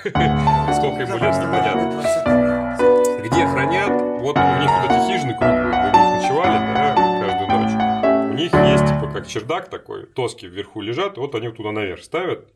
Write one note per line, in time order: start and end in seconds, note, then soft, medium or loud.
0.15 0.60 D1 medium
0.15 0.60 D2 medium
0.15 0.43 F#5 medium
0.47 0.65 A5 medium
0.68 0.97 A3 soft
0.68 0.97 D4 soft
0.68 0.98 F#4 soft
0.68 1.13 F#5 medium
1.21 1.66 F#1 medium
1.21 1.66 F#2 medium
1.21 1.49 E5 medium
1.53 1.98 F#5 medium
1.74 2.03 A#3 soft
1.74 2.03 E4 soft
1.74 2.03 F#4 medium
2.05 2.22 E5 medium
2.26 2.71 B1 medium
2.26 2.71 B2 medium
2.26 2.71 D5 medium
2.79 3.08 B3 soft
2.79 3.08 D4 soft
2.79 3.08 F#4 medium
2.79 4.13 B4 medium
3.32 3.76 F#1 medium
3.32 3.76 F#2 medium
3.85 4.14 B3 soft
3.85 4.15 D4 medium
3.85 4.15 F#4 medium
4.36 4.81 F#1 medium
4.36 4.81 F#2 medium
4.36 4.64 F#5 medium
4.68 4.85 A#5 medium
4.90 5.18 A#3 soft
4.90 5.19 E4 soft
4.90 5.19 F#4 medium
4.90 5.34 F#5 loud
5.41 5.86 B1 medium
5.41 5.86 B2 medium
5.41 5.69 E5 medium
5.73 5.90 F#5 medium
5.93 6.22 F#3 medium
5.93 6.22 D4 medium
5.93 6.22 F#4 medium
5.93 6.21 A5 loud
6.24 6.42 G5 medium
6.44 6.90 A1 medium
6.44 6.90 A2 medium
6.44 6.72 F#5 medium
6.75 6.94 F#5 medium
6.97 7.26 F#3 soft
6.97 7.26 D4 soft
6.97 7.26 F#4 medium
6.97 7.25 A5 medium
7.28 7.46 F#5 medium
7.48 7.94 A1 medium
7.48 7.94 A2 medium
7.48 7.78 G5 medium
7.80 7.98 F#5 medium
8.03 8.32 A3 soft
8.03 8.32 C#4 soft
8.03 8.32 G4 medium
8.03 8.48 E5 medium
8.53 8.88 D2 medium
8.53 8.88 A2 medium
8.53 8.88 F#3 medium
8.53 8.88 A3 medium
8.53 8.88 D4 medium
8.53 8.88 F#4 medium
8.53 8.88 D5 medium